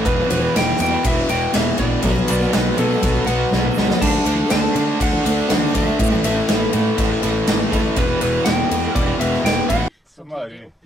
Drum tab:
CC |----------------|----------------|x---------------|----------------|
RD |x-x-x-x-x-x-x-x-|x-x-x-x-x-x-----|x-x-x-x-x-x-x-x-|x-x-x-x-x-x-x-x-|
SD |----o-------o---|----o-------o-oo|----o-------o---|----o-------o---|
T2 |----------------|-------------o--|----------------|----------------|
BD |o-------o-----o-|o-------o-------|o-------o-----o-|o-------o-----o-|

CC |----------------|
RD |x-x-x-x-x-x-x-x-|
SD |----o------oo---|
T2 |----------------|
BD |o-------o-----o-|